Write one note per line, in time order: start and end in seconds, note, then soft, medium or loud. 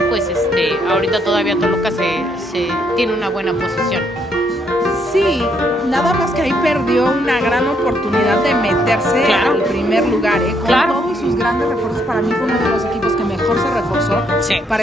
0.00 0.35 F4 medium
0.00 0.16 D5 medium
0.00 1.09 D5 medium
0.00 0.45 F5 loud
0.08 0.25 D#5 medium
0.17 0.34 D5 medium
0.26 0.43 C5 medium
0.35 0.52 A#4 medium
0.35 0.52 D5 medium
0.44 0.61 C5 medium
0.52 0.95 A#4 medium
0.52 0.70 A#4 medium
0.63 0.79 A4 medium
0.70 2.12 G4 medium
0.70 0.88 G4 medium
0.80 0.97 F4 medium
0.89 0.95 A4 medium
0.89 1.06 A4 medium
0.89 1.24 D5 medium
0.98 1.15 A#4 medium
1.08 1.24 A4 medium
1.08 1.68 A#4 medium
1.16 1.33 G4 medium
1.25 1.42 F4 medium
1.25 1.62 D5 medium
1.34 1.51 D#4 medium
1.43 1.60 D4 medium
1.53 1.70 F4 medium
1.62 1.98 F3 medium
1.62 2.94 A4 loud
1.98 2.69 F4 medium
1.98 2.53 D5 medium
2.17 2.53 C4 medium
2.53 2.89 F4 medium
2.69 4.21 F4 medium
2.89 3.43 A#4 medium
3.08 3.24 A4 medium
3.26 3.43 A4 medium
3.44 3.98 F4 medium
3.44 3.80 A4 medium
3.61 4.02 A4 medium
3.77 4.16 A#3 medium
3.77 3.83 C5 loud
3.96 4.31 A#4 loud
4.16 4.70 G5 medium
4.32 4.70 F4 medium
4.32 5.59 A#4 loud
4.67 5.21 F4 medium
4.67 5.07 A#4 medium
4.85 6.13 G4 medium
5.07 5.61 D#5 medium
5.21 5.27 F4 medium
5.21 5.42 D5 medium
5.40 7.33 A#3 medium
5.40 5.60 D5 medium
5.53 5.65 D#4 medium
5.59 6.93 D4 medium
5.59 6.15 A#4 medium
5.59 5.97 D5 medium
5.95 6.34 F3 medium
5.95 6.50 F4 loud
6.14 7.55 G4 loud
6.34 6.88 D5 medium
6.50 6.88 C4 medium
6.50 8.01 F4 medium
6.87 6.93 D#4 medium
6.87 7.24 F4 medium
7.06 8.50 D4 medium
7.25 7.79 A#4 medium
7.41 7.47 C4 medium
7.41 7.59 A4 medium
7.59 8.86 C4 medium
7.59 7.77 A4 medium
7.78 8.33 F4 medium
7.78 8.15 A4 medium
7.95 9.16 G4 medium
8.13 8.51 A#3 medium
8.13 9.45 A4 loud
8.13 8.32 D#5 medium
8.24 8.41 F5 medium
8.32 9.22 F4 medium
8.32 8.50 D5 medium
8.42 8.59 D#5 medium
8.47 8.67 D4 medium
8.47 8.57 D#4 medium
8.52 8.68 F5 medium
8.60 8.77 G5 medium
8.68 9.04 D4 medium
8.68 9.06 F4 medium
8.68 8.86 D#5 medium
8.79 8.95 F5 medium
8.87 10.67 C4 medium
8.87 9.04 G5 medium
8.97 9.13 D#5 medium
9.05 10.73 D4 medium
9.05 9.41 A#4 medium
9.05 9.22 F5 medium
9.15 10.58 G4 medium
9.15 9.32 D#5 medium
9.23 10.68 F4 medium
9.23 9.40 D5 medium
9.33 9.50 C5 medium
9.42 9.59 A#4 medium
9.51 9.67 A4 medium
9.60 9.77 G4 medium
9.60 9.95 D5 medium
9.69 9.86 F4 medium
9.78 9.95 G4 medium
9.87 10.04 F4 medium
9.96 10.12 D#4 medium
9.96 10.32 D5 medium
10.05 10.22 D4 medium
10.14 10.31 D#4 medium
10.23 10.40 F4 medium
10.31 10.68 F3 medium
10.31 11.63 A4 loud
10.68 11.40 F4 medium
10.68 11.23 D5 medium
10.87 11.23 C4 medium
11.23 11.59 F4 medium
11.40 12.92 F4 medium
11.59 12.13 A#4 medium
11.77 11.94 A4 medium
11.95 12.12 A4 medium
12.13 12.67 F4 medium
12.13 12.49 A4 medium
12.31 12.55 A4 medium
12.49 12.86 A#3 medium
12.49 12.66 A#4 loud
12.60 13.92 A4 medium
12.65 13.02 G4 loud
12.86 13.40 G5 medium
13.02 13.40 F4 medium
13.02 13.50 G4 loud
13.39 14.00 D#4 medium
13.39 13.76 A#4 medium
13.51 14.64 G4 medium
13.56 14.64 F4 medium
13.94 14.28 D4 medium
13.94 14.11 D5 medium
14.11 14.17 A#3 medium
14.11 14.29 D5 medium
14.29 14.64 D4 medium
14.29 14.64 A#4 medium
14.29 14.64 D5 medium